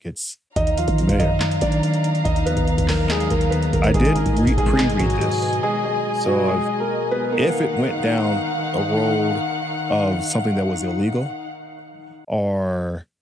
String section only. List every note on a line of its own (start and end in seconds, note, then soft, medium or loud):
0.56 3.91 F5 medium
0.56 3.91 A#5 medium
3.94 7.29 G#4 medium
3.94 7.29 D#5 medium
3.94 7.29 G#5 medium
7.32 11.46 D#3 medium
7.32 11.46 D#4 medium
7.32 11.46 F5 medium
7.32 11.46 F#5 medium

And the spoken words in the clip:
gets familiar. I did re- pre-read this, so if if it went down a road of something that was illegal or